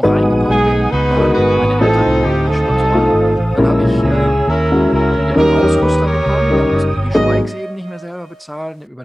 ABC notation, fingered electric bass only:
X:1
M:4/4
L:1/8
Q:"Swing" 1/4=135
K:G#m
V:1 name="Fingered electric bass" clef=bass
G,,, A,,, B,,,2 C,,2 =G,,, ^G,,, | =A,,, =C,, =D,,2 C,,2 G,,, A,,, | A,,, B,,, C,,2 D,,2 C,, =D,, | D,, E,, D,,2 C,,2 F,,, =G,,, |
G,,, z6 z |]